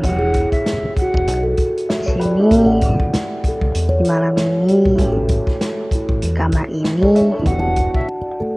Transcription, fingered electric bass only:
0.04 0.44 E1 loud
1.14 1.28 E1 medium
1.28 1.53 B1 medium
2.51 2.92 A1 loud
3.62 3.73 C#2 medium
3.75 4.01 E2 medium
4.86 4.96 A#1 medium
4.99 5.39 A1 loud
6.09 6.20 A1 medium
6.23 6.48 E2 medium
7.46 7.87 E1 loud

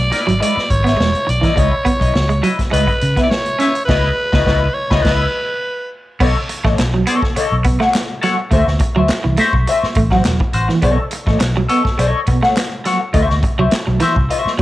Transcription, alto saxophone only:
0.00 0.41 D5 loud
0.42 0.72 D5 loud
0.70 1.31 C#5 loud
1.29 1.61 D5 medium
1.59 2.47 C#5 medium
2.73 3.21 B4 loud
3.23 3.31 D5 medium
3.30 3.84 C#5 loud
3.85 4.75 B4 loud
4.74 5.03 C#5 medium
5.02 5.90 B4 loud

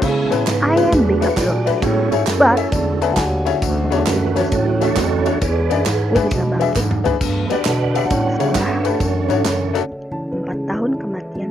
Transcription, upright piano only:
0.01 0.72 C#3 medium
0.30 0.40 G#3 medium
0.30 0.40 B3 medium
0.30 0.41 C#4 medium
0.30 0.41 E4 medium
0.30 0.41 B4 medium
0.76 0.85 G#3 medium
0.76 0.86 B3 medium
0.76 0.86 C#4 medium
0.76 0.86 E4 medium
0.76 0.86 B4 medium
0.92 1.63 E3 medium
1.20 1.30 A3 medium
1.20 1.31 D4 medium
1.20 1.31 E4 medium
1.20 1.31 F#4 medium
1.20 1.31 B4 medium
1.66 1.75 A3 medium
1.66 1.76 D4 medium
1.66 1.76 E4 medium
1.66 1.76 F#4 medium
1.66 1.76 B4 medium
1.82 2.53 A2 medium
2.11 2.21 A3 medium
2.11 2.21 C#4 medium
2.11 2.21 E4 medium
2.11 2.22 G#4 medium
2.11 2.22 C#5 medium
2.56 2.66 A3 medium
2.56 2.66 C#4 medium
2.56 2.66 E4 medium
2.56 2.66 G#4 medium
2.56 2.67 E5 medium
3.01 3.11 A3 medium
3.01 3.11 C#4 medium
3.01 3.11 E4 medium
3.01 3.11 G#4 medium
3.01 3.12 B4 loud
3.01 3.16 A5 medium
3.01 3.04 B5 medium
3.17 3.45 G#5 medium
3.45 3.55 A3 medium
3.45 3.55 C#4 medium
3.45 3.56 E4 medium
3.45 3.56 G#4 medium
3.45 3.56 C#5 loud
3.45 3.60 E5 medium
3.62 4.32 D3 medium
3.90 4.00 A3 medium
3.90 4.00 C#4 medium
3.90 4.01 D4 medium
3.90 4.01 F#4 medium
3.90 4.01 C#5 loud
4.35 4.45 A3 medium
4.35 4.45 C#4 medium
4.35 4.46 D4 medium
4.35 4.46 F#4 medium
4.35 4.46 C#5 medium
4.80 4.90 A3 medium
4.80 4.90 C#4 medium
4.80 4.91 D4 medium
4.80 4.91 F#4 medium
4.80 4.91 E5 medium
5.25 5.35 A3 medium
5.25 5.35 C#4 medium
5.25 5.35 D4 medium
5.25 5.36 F#4 medium
5.25 5.36 C#5 medium
5.41 6.12 E3 medium
5.70 5.80 B3 medium
5.70 5.80 D4 medium
5.70 5.80 E4 medium
5.70 5.80 G#4 medium
5.70 5.81 D5 medium
6.15 6.24 B3 medium
6.15 6.25 D4 medium
6.15 6.25 E4 medium
6.15 6.25 G#4 medium
6.15 6.25 B4 medium
6.60 6.69 B3 medium
6.60 6.70 D4 medium
6.60 6.70 E4 medium
6.60 6.70 G#4 medium
6.60 6.70 E5 medium
7.04 7.14 B3 medium
7.04 7.14 D4 medium
7.04 7.14 E4 medium
7.04 7.15 G#4 medium
7.04 7.15 B4 loud
7.21 7.91 G2 medium
7.50 7.59 B3 medium
7.50 7.59 D4 medium
7.50 7.60 F#4 medium
7.50 7.60 G4 medium
7.50 7.60 D5 medium
7.94 8.04 B3 medium
7.94 8.04 D4 medium
7.94 8.04 F#4 medium
7.94 8.05 G4 medium
7.94 8.05 E5 medium
8.11 8.81 A2 medium
8.39 8.49 A3 medium
8.39 8.49 C#4 medium
8.39 8.49 E4 medium
8.39 8.49 G4 medium
8.39 8.50 C#5 medium
8.84 8.94 A3 medium
8.84 8.94 C#4 medium
8.84 8.94 E4 medium
8.84 8.94 G4 medium
8.84 8.95 B4 medium
9.28 9.38 A3 medium
9.28 9.39 C#4 medium
9.28 9.39 D4 medium
9.28 9.39 F#4 medium
9.28 9.39 C#5 medium
9.73 9.83 A3 medium
9.73 9.83 C#4 medium
9.73 9.84 D4 medium
9.73 9.84 F#4 medium
9.73 9.84 A4 loud

